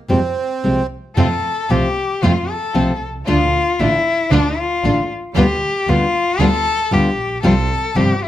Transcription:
0.08 double bass F2, nylon-string guitar C3 F3 G#3 C4 G4, bandoneon C4
0.64 double bass C2, nylon-string guitar C3 F3 G#3 C4 G4
1.17 double bass F2, nylon-string guitar C3 F3 A3 C4 F4, string section A3 C4 F4, cello A4
1.69 double bass C2, nylon-string guitar C3 F3 A3 C4 F4, string section A3 C4 F4, cello G4
2.22 double bass F2, nylon-string guitar C3 F3 A3 C4 F4, string section A3 C4 F4, cello F4
2.51 cello A4
2.74 double bass C2, nylon-string guitar C3 F3 A3 C4 F4, string section A3 C4 F4
3.02 double bass C2
3.26 double bass D2, nylon-string guitar D3 A3 D4 F4, string section A3 D4 F4, cello F4
3.79 double bass A1, nylon-string guitar D3 A3 D4 F4, string section A3 D4 F4, cello E4
4.31 double bass D2, nylon-string guitar D3 A3 D4 F4, string section A3 D4 F4, cello D4
4.58 cello F4
4.83 double bass A1, nylon-string guitar D3 A3 D4 F4, string section A3 D4 F4
5.34 double bass D2, nylon-string guitar D3 G3 B3 F4, string section G3 B3 F4, cello G4
5.87 double bass D2, nylon-string guitar D3 G3 B3 F4, string section G3 B3 F4, cello F4
6.39 double bass D2, nylon-string guitar D3 G3 B3 F4, string section G3 B3 F4, cello A4
6.91 double bass D2, nylon-string guitar D3 G3 B3 F4, string section G3 B3 F4, cello G4
7.18 double bass A#1
7.43 double bass C2, nylon-string guitar C3 F3 G3 C4 F4, string section G3 C4 F4, cello A4
7.95 double bass G1, nylon-string guitar C3 F3 G3 C4 F4, string section G3 C4 F4, cello G4
8.23 cello E4

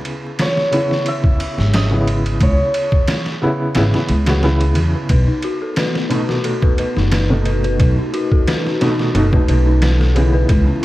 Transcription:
Already playing: felt piano C#3 B3 E4, hammered dulcimer B4
0.05 ride
0.39 hammered dulcimer C#5, snare, ride
0.57 snare
0.71 felt piano C#3 B3 E4, ride
0.91 snare
1.06 hammered dulcimer E5, ride
1.24 kick
1.40 ride
1.58 upright bass G#1, snare
1.74 hammered dulcimer D#5, snare, ride
1.91 felt piano C#3 B3 E4
2.07 ride
2.26 ride
2.40 upright bass C#2, hammered dulcimer C#5, kick, ride
2.74 ride
2.92 kick
3.08 snare, ride
3.26 snare
3.42 felt piano C#3 B3 E4
3.75 upright bass G#1, felt piano C#3 B3 E4, snare, ride
3.94 felt piano C#3 B3 E4, snare
4.08 upright bass C#2, ride
4.26 felt piano C#3 B3 F#4, snare, ride
4.43 felt piano C#3 B3 E4, snare
4.61 ride
4.75 upright bass E2, ride
5.09 upright bass B1, ambient pad A3 B3 D#4 F#4, synth bell B4, kick, ride
5.28 synth bell D#4
5.42 synth bell F#4, ride
5.62 synth bell A4
5.76 synth bell B4, snare, ride
5.95 synth bell B4, snare
6.10 felt piano B2 A3 D#4, synth bell D#4, ride
6.29 synth bell F#4, snare
6.44 synth bell A4, ride
6.62 synth bell B4, kick
6.78 synth bell B4, ride
6.97 upright bass F#1, synth bell D#4, snare
7.12 synth bell B4, snare, ride
7.30 felt piano B2 A3 D#4, synth bell A4
7.45 synth bell B4, ride
7.64 synth bell B4, ride
7.80 upright bass B1, ambient pad C#4, synth bell B4, kick, ride
7.99 synth bell D#4
8.14 synth bell F#4, ride
8.32 synth bell A4, kick
8.48 synth bell B4, snare, ride
8.66 synth bell B4, snare
8.81 felt piano B2 A3 D#4, synth bell D#4, snare, ride
8.99 synth bell F#4, snare
9.15 upright bass F#1, felt piano B2 A3 D#4, synth bell A4, ride
9.33 felt piano B2 A3 D#4, synth bell B4, kick
9.48 upright bass B1, synth bell B4, ride
9.67 synth bell D#4
9.82 synth bell B4, snare, ride
10.01 synth bell A4, snare
10.15 felt piano C#3 E3 B3, synth bell B4, ride
10.34 synth bell B4
10.49 upright bass C#2, ambient pad C#3 G#3 B3 E4, synth bell B4, kick, ride
10.68 synth bell C#4

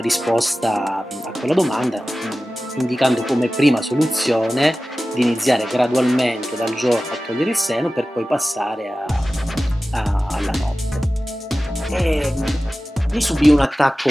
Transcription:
Already playing: wobble bass A#1, analog synth pad A#3 A#4 C5 F5, ambient pad A#4 F5 C6, riser
0.03 closed hi-hat
0.14 wobble bass F1, synth stab C4 F4 A#4, open hi-hat
0.27 closed hi-hat
0.38 kick, closed hi-hat
0.62 open hi-hat
0.76 synth stab C4 F4 A#4, closed hi-hat
0.87 kick, closed hi-hat
1.11 open hi-hat
1.24 closed hi-hat
1.35 wobble bass A1, analog synth pad A3 A4 E5, synth stab C4 E4 A4, ambient pad A4, kick, snare, closed hi-hat, shaker
1.48 closed hi-hat
1.59 ambient pad E5, open hi-hat, shaker
1.72 wobble bass A1, snare, closed hi-hat, shaker
1.83 ambient pad A5, kick, closed hi-hat, shaker
1.97 wobble bass A1, closed hi-hat
2.08 synth stab C4 E4 A4, snare, open hi-hat, shaker
2.22 shaker
2.32 synth stab C4 E4 A4, kick, snare, closed hi-hat, shaker
2.56 open hi-hat, shaker
2.69 closed hi-hat, shaker
2.80 kick, closed hi-hat, shaker
2.93 wobble bass A1
3.04 synth stab C4 E4 A4, snare, open hi-hat, shaker
3.18 wobble bass A1, closed hi-hat, shaker
3.29 synth stab C4 E4 A4, kick, snare, closed hi-hat, shaker
3.42 closed hi-hat
3.53 open hi-hat, shaker
3.66 closed hi-hat, shaker
3.77 kick, closed hi-hat, shaker
3.90 closed hi-hat
4.01 synth stab C4 E4 A4, snare, open hi-hat, shaker
4.14 wobble bass A1, shaker
4.25 synth stab C4 E4 A4, kick, snare, closed hi-hat, shaker
4.50 wobble bass G1, open hi-hat, shaker
4.63 snare, closed hi-hat, shaker
4.74 kick, closed hi-hat, shaker
4.87 wobble bass A1
4.98 synth stab C4 E4 A4, snare, open hi-hat, shaker
5.11 closed hi-hat, shaker
5.22 wobble bass G1, analog synth pad G3 A#3 G4 D5, synth stab C4 E4 A4, ambient pad G4, kick, snare, closed hi-hat, shaker
5.35 closed hi-hat
5.46 snare, open hi-hat, shaker
5.59 wobble bass G2, closed hi-hat, shaker
5.71 synth stab C4 E4 A4, kick, snare, closed hi-hat, shaker
5.79 ambient pad D5
5.84 wobble bass G1, closed hi-hat
5.95 snare, open hi-hat, shaker
6.09 shaker
6.19 synth stab C4 E4 A4, kick, snare, closed hi-hat, shaker
6.43 snare, open hi-hat, shaker
6.56 closed hi-hat, shaker
6.67 synth stab C4 E4 A4, kick, snare, closed hi-hat, shaker
6.81 wobble bass G2
6.92 snare, open hi-hat, shaker
7.05 wobble bass G2, closed hi-hat, shaker
9.09 wobble bass A1, analog synth pad A3 A4 C5 E5, ambient pad A4, kick, closed hi-hat, crash, impact, shaker
9.22 snare, closed hi-hat
9.33 wobble bass A1, closed hi-hat, open hi-hat, shaker
9.40 ambient pad E5
9.47 closed hi-hat, shaker
9.57 kick, snare, closed hi-hat, shaker
9.71 fm bass A1, snare, closed hi-hat
9.82 closed hi-hat, open hi-hat, shaker
9.95 closed hi-hat, shaker
10.06 fm bass A1, kick, closed hi-hat, shaker
10.19 snare, closed hi-hat
10.30 wobble bass A1, closed hi-hat, open hi-hat, shaker
10.43 closed hi-hat, shaker
10.54 fm bass A1, kick, snare, closed hi-hat, shaker
10.68 closed hi-hat
10.79 closed hi-hat, open hi-hat, shaker
10.92 fm bass C2, closed hi-hat, shaker
11.03 analog synth pad D5, kick, closed hi-hat, shaker
11.16 closed hi-hat
11.27 closed hi-hat, open hi-hat, shaker
11.40 closed hi-hat, shaker
11.51 wobble bass A#1, kick, snare, closed hi-hat, shaker
11.64 closed hi-hat
11.75 snare, closed hi-hat, open hi-hat, shaker
11.89 wobble bass C2, closed hi-hat, shaker
12.00 kick, closed hi-hat, shaker
12.13 closed hi-hat
12.24 fm bass A1, closed hi-hat, open hi-hat, shaker
12.37 wobble bass A1, closed hi-hat, shaker
12.48 kick, snare, closed hi-hat, shaker
12.61 snare, closed hi-hat
12.72 closed hi-hat, open hi-hat, shaker
12.85 closed hi-hat, shaker
12.96 wobble bass A#1, ambient pad A#4, kick, closed hi-hat, shaker
13.10 snare, closed hi-hat
13.21 wobble bass A#1, closed hi-hat, open hi-hat, shaker
13.34 ambient pad F5, closed hi-hat, shaker
13.45 kick, snare, closed hi-hat, shaker
13.58 fm bass A#1, snare, closed hi-hat

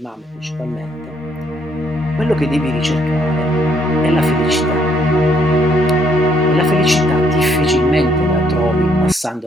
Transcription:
0.12 synth drone D#2 D#3, cello section D#3
0.82 cello section A#3
1.79 cello section D#4
3.15 cello section F#4
8.19 cello section F#3
9.09 cello section C#4

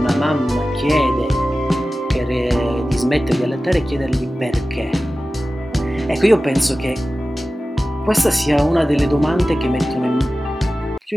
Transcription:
Already playing: clean electric guitar G2 D4 D5, tine electric piano B3 D4 F4 A4, string machine G4 F5 A5 B5
0.07 fingered electric bass G2, clean electric guitar G4, snare, closed hi-hat
0.31 clean electric guitar A4
0.48 fingered electric bass G1, clean electric guitar C4 B4, closed hi-hat
0.72 clean electric guitar D4
0.88 fingered electric bass C2, tine electric piano C4 D4 E4, clean electric guitar C5, string machine E5 C6, closed hi-hat
0.92 tine electric piano G4
1.30 fingered electric bass B1, clean electric guitar D4, kick, closed hi-hat
1.52 clean electric guitar E4
1.70 clean electric guitar G4, snare, closed hi-hat
1.92 closed hi-hat
2.10 fingered electric bass C2, clean electric guitar E4, kick, closed hi-hat
2.50 fingered electric bass C2, clean electric guitar C3, tine electric piano B3 D4 E4, kick, closed hi-hat
2.55 tine electric piano G4
2.73 clean electric guitar E4
2.91 clean electric guitar G4, kick, closed hi-hat
3.13 fingered electric bass C2, clean electric guitar E4
3.31 fingered electric bass C3, clean electric guitar G3, snare, closed hi-hat
3.53 clean electric guitar G4
3.72 fingered electric bass C2, clean electric guitar B3, kick, closed hi-hat
3.94 clean electric guitar E4
4.13 fingered electric bass C3, kick, closed hi-hat
4.35 clean electric guitar E4
4.53 fingered electric bass C2, clean electric guitar G4, kick, closed hi-hat
4.75 clean electric guitar E4
4.93 fingered electric bass D2, clean electric guitar G3, snare, closed hi-hat
5.16 clean electric guitar G4
5.34 fingered electric bass B1, clean electric guitar B3, closed hi-hat
5.57 clean electric guitar E4
5.73 fingered electric bass C2, tine electric piano B3 D4 E4, kick, closed hi-hat
5.78 tine electric piano G4
5.97 clean electric guitar E4, snare
6.15 clean electric guitar G4, closed hi-hat
6.38 clean electric guitar E4
6.55 fingered electric bass B1, clean electric guitar G3, snare, closed hi-hat
6.78 clean electric guitar G4
6.96 fingered electric bass B1, clean electric guitar B3, closed hi-hat
7.19 clean electric guitar E4
7.37 closed hi-hat
7.59 clean electric guitar E4
7.77 fingered electric bass C2, clean electric guitar G4, tine electric piano B5, kick, closed hi-hat
7.99 clean electric guitar E4
8.17 fingered electric bass B1, clean electric guitar G3, tine electric piano G5, snare, closed hi-hat
8.39 clean electric guitar G4
8.57 fingered electric bass D2, clean electric guitar B3, tine electric piano D5, kick, closed hi-hat
8.79 clean electric guitar E4
8.96 fingered electric bass C2, clean electric guitar C3, tine electric piano A3 D4 E4, string machine G4 E5 A5 C6, kick, closed hi-hat
9.01 tine electric piano G4
9.20 clean electric guitar E4, snare
9.39 fingered electric bass C2, clean electric guitar A3 E4, kick, closed hi-hat
9.61 clean electric guitar E4 G4
9.78 clean electric guitar A3 G4, snare, closed hi-hat
10.00 clean electric guitar E4 A4
10.19 fingered electric bass C2, clean electric guitar A3, kick, closed hi-hat
10.41 clean electric guitar G4
10.45 clean electric guitar G4
10.61 fingered electric bass A1, clean electric guitar A4, kick, closed hi-hat
10.82 clean electric guitar E4

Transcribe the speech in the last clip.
una mamma chiede che, di smettere di allattare è chiedergli perché. Ecco, io penso che questa sia una delle domande che mettono in, più